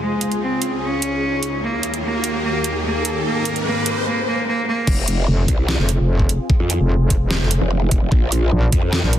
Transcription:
Already playing: supersaw synth G#3 F4, ambient pad F4 G#4 G#5, riser
0.01 supersaw synth C#2 C#3 G#4, cello G#3
0.12 ambient pad C#5
0.21 closed hi-hat
0.32 closed hi-hat
0.41 cello C4
0.62 closed hi-hat
0.82 cello C#4
1.02 closed hi-hat
1.43 closed hi-hat
1.63 supersaw synth D#2 D#3 A#3 G4 A#4, cello A#3, ambient pad D#4 G4
1.83 closed hi-hat
1.94 closed hi-hat
2.03 cello A#3, ambient pad A#4
2.24 closed hi-hat
2.44 cello A#3
2.64 closed hi-hat
2.85 cello A#3
3.05 closed hi-hat
3.25 supersaw synth G#2 C4 G#4 D#5, cello A#3
3.45 closed hi-hat
3.56 closed hi-hat
3.66 cello A#3
3.86 closed hi-hat
4.06 cello A#3
4.27 cello A#3
4.47 cello A#3
4.67 cello A#3
4.87 wobble bass F1, supersaw synth C4 F4 G#4, ambient pad F4, kick, crash
5.08 closed hi-hat
5.28 wobble bass F1
5.48 wobble bass C2, kick, closed hi-hat
5.69 snare
5.79 wobble bass F1
5.89 closed hi-hat
5.99 wobble bass F1
6.20 kick
6.29 closed hi-hat
6.50 kick
6.60 wobble bass F2
6.70 closed hi-hat
6.80 wobble bass F1
7.10 kick, closed hi-hat
7.22 wobble bass E1
7.31 snare
7.41 wobble bass F1
7.51 closed hi-hat
7.61 wobble bass F1
7.91 kick, closed hi-hat
8.02 wobble bass F1
8.12 wobble bass A#1, supersaw synth C#4 F4 A#4, kick
8.32 closed hi-hat
8.39 ambient pad A#4
8.52 wobble bass A#1
8.59 ambient pad C#5
8.72 wobble bass F2, kick, closed hi-hat
8.82 ambient pad A#5
8.93 snare
9.03 wobble bass A#1
9.13 closed hi-hat

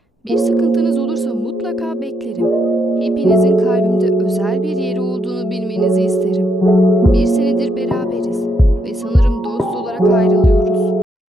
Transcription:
0.29 synth keys A#3 F4 G#4
0.34 synth keys C5 C#5
2.38 synth keys A#3 F4 G#4
2.43 synth keys C5 D5
2.51 synth keys D#5
3.24 synth keys F#3 F#4 G#4
3.28 synth keys A4 E5
5.76 synth keys F#3 F#4 G#4
5.80 synth keys A4 C#5
6.61 synth keys F#3 F#4 G#4
6.66 synth keys A4 E5
7.02 synth keys A#3 F4 G#4, kick
7.06 synth keys C5 C#5, closed hi-hat
7.48 closed hi-hat
7.75 closed hi-hat
7.91 cross-stick, closed hi-hat
8.35 closed hi-hat
8.59 kick
8.76 closed hi-hat
9.02 synth keys C#6
9.15 synth keys A#5, kick, closed hi-hat
9.45 synth keys G#5
9.60 synth keys G5, cross-stick, closed hi-hat
9.87 synth keys F5
9.99 synth keys F#3 F#4 G#4, closed hi-hat
10.04 synth keys A4 D#5
10.12 synth keys E5
10.44 kick, closed hi-hat
10.86 closed hi-hat

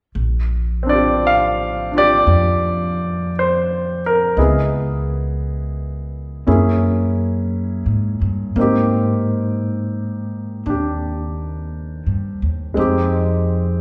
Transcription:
0.15 upright bass A#1
0.83 grand piano C4 D4
0.89 grand piano F4 D5
0.94 grand piano G4
1.27 grand piano F5
1.92 grand piano D4 F4
1.97 grand piano G4 D5
2.27 upright bass F2
3.39 grand piano C5
4.06 grand piano A#4
4.37 upright bass C#2, grand piano B3 E4 G#4 D#5
4.41 grand piano B3
6.46 upright bass F#2, grand piano A#3 C#4 E4 G#4
7.86 upright bass G#2
8.22 upright bass G2
8.56 upright bass G#2, grand piano A#3 C4 D#4
8.61 grand piano G4
10.66 upright bass D#2, grand piano D4 G4
12.06 upright bass G2
12.42 upright bass D#2
12.74 upright bass F2, grand piano G#3 C4 D#4
12.79 grand piano G4

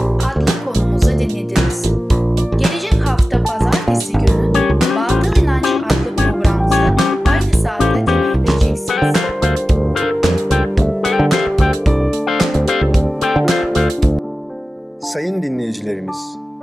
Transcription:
Already playing: fingered electric bass A#1
0.20 closed hi-hat
0.36 fingered electric bass D2
0.48 snare, clap, closed hi-hat
0.75 fingered electric bass A#1, closed hi-hat
1.02 fingered electric bass D2, kick, closed hi-hat
1.29 closed hi-hat
1.56 fingered electric bass C2, snare, clap, closed hi-hat
1.70 closed hi-hat
1.84 fingered electric bass A1, closed hi-hat
2.10 fingered electric bass A#1, kick, closed hi-hat
2.37 closed hi-hat
2.52 fingered electric bass A1
2.64 snare, clap, closed hi-hat
2.92 fingered electric bass A1, kick, closed hi-hat
3.06 closed hi-hat
3.19 kick, closed hi-hat
3.33 fingered electric bass A#1
3.46 closed hi-hat
3.60 fingered electric bass A#1
3.73 snare, clap, closed hi-hat
3.88 fingered electric bass A#2
4.00 closed hi-hat
4.14 fingered electric bass G#1
4.27 fingered electric bass A1, kick, closed hi-hat
4.54 clean electric guitar C#4 G4 C#5, closed hi-hat
4.70 fingered electric bass C#2
4.81 clean electric guitar C#4 G4 C5, snare, clap, closed hi-hat
4.96 muted clean electric guitar stroke
5.08 fingered electric bass A1, clean electric guitar C#4 G4 C5, closed hi-hat
5.23 muted clean electric guitar stroke, closed hi-hat
5.35 fingered electric bass C#2, kick, closed hi-hat
5.50 muted clean electric guitar stroke
5.63 clean electric guitar C#4 G4 C5, closed hi-hat
5.77 muted clean electric guitar stroke
5.90 fingered electric bass C2, muted clean electric guitar stroke, snare, clap, closed hi-hat
6.17 fingered electric bass G#1, clean electric guitar C#4 G4 C#5, closed hi-hat
6.31 muted clean electric guitar stroke
6.45 fingered electric bass A1, kick, closed hi-hat
6.70 clean electric guitar C#4 G4 C#5, closed hi-hat
6.87 fingered electric bass G1
6.97 clean electric guitar C#4 G4 C5, snare, clap, closed hi-hat
7.13 muted clean electric guitar stroke
7.25 fingered electric bass G1, clean electric guitar C#4 G4 C#5, kick, closed hi-hat
7.40 muted clean electric guitar stroke, closed hi-hat
7.53 fingered electric bass A1, kick, closed hi-hat
7.67 muted clean electric guitar stroke
7.79 fingered electric bass A1, clean electric guitar C#4 G4 C5, closed hi-hat
7.95 fingered electric bass A2, muted clean electric guitar stroke
8.07 fingered electric bass E2, clean electric guitar C#4 G4 C5
8.34 fingered electric bass C2
8.48 fingered electric bass C#2, muted clean electric guitar stroke, snare
8.61 fingered electric bass D2, kick, closed hi-hat
8.88 clean electric guitar A4 C5 G5, muted fingered electric bass stroke, closed hi-hat
9.02 fingered electric bass D3
9.14 clean electric guitar A4 C5 F5, snare, clap, closed hi-hat
9.29 muted fingered electric bass stroke, muted clean electric guitar stroke
9.42 fingered electric bass D2, clean electric guitar A4 C5 F5, closed hi-hat
9.55 muted clean electric guitar stroke, closed hi-hat
9.69 fingered electric bass D2, kick, closed hi-hat
9.82 muted clean electric guitar stroke
9.95 clean electric guitar A4 C5 F5, closed hi-hat
10.11 muted clean electric guitar stroke
10.23 fingered electric bass F2, muted clean electric guitar stroke, snare, clap, closed hi-hat
10.38 closed hi-hat
10.50 fingered electric bass C#2, clean electric guitar A4 C5 G5, closed hi-hat
10.65 muted clean electric guitar stroke
10.78 fingered electric bass D2, kick, closed hi-hat
11.03 clean electric guitar A4 C5 G5, muted fingered electric bass stroke, closed hi-hat
11.19 fingered electric bass D3
11.32 clean electric guitar A4 C5 F5, snare, clap, closed hi-hat
11.47 muted fingered electric bass stroke, muted clean electric guitar stroke
11.58 fingered electric bass D2, clean electric guitar A4 C5 G5, kick, closed hi-hat
11.73 muted clean electric guitar stroke, closed hi-hat
11.86 fingered electric bass C2, muted clean electric guitar stroke, kick, closed hi-hat
12.01 muted clean electric guitar stroke
12.13 closed hi-hat
12.27 clean electric guitar A4 C5 F5
12.40 muted fingered electric bass stroke, snare, clap, closed hi-hat
12.54 fingered electric bass D2, muted clean electric guitar stroke, closed hi-hat
12.68 clean electric guitar A4 C5 F5, closed hi-hat
12.81 fingered electric bass C#2, muted clean electric guitar stroke
12.94 fingered electric bass D2, kick, closed hi-hat
13.21 clean electric guitar A4 C5 G5, muted fingered electric bass stroke, closed hi-hat
13.36 fingered electric bass D3
13.48 clean electric guitar A4 C5 F5, snare, clap, closed hi-hat
13.63 muted clean electric guitar stroke, muted fingered electric bass stroke
13.75 fingered electric bass D2, clean electric guitar A4 C5 F5, closed hi-hat
13.89 muted clean electric guitar stroke, closed hi-hat
14.02 fingered electric bass D2, kick, closed hi-hat

